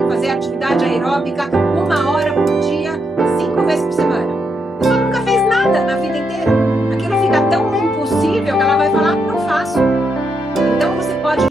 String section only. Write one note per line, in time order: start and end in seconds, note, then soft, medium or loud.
4.83 8.10 G3 medium
4.83 8.09 C4 medium
4.83 6.47 G4 medium
4.83 8.09 C5 medium
6.48 9.72 A4 medium
8.10 9.72 D3 medium
8.10 9.72 A3 medium
8.10 9.72 G4 medium
9.73 11.48 C3 medium
9.73 11.48 G3 medium
9.73 11.35 E4 medium
9.73 11.35 G4 medium
11.36 11.48 F4 medium
11.36 11.48 G4 medium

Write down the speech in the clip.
que fazer atividade aeróbica uma hora por dia, cinco vezes por semana. A pessoa nunca fez nada na vida inteira. Aquilo fica tão impossível que ela vai falar, não faço. Então você pode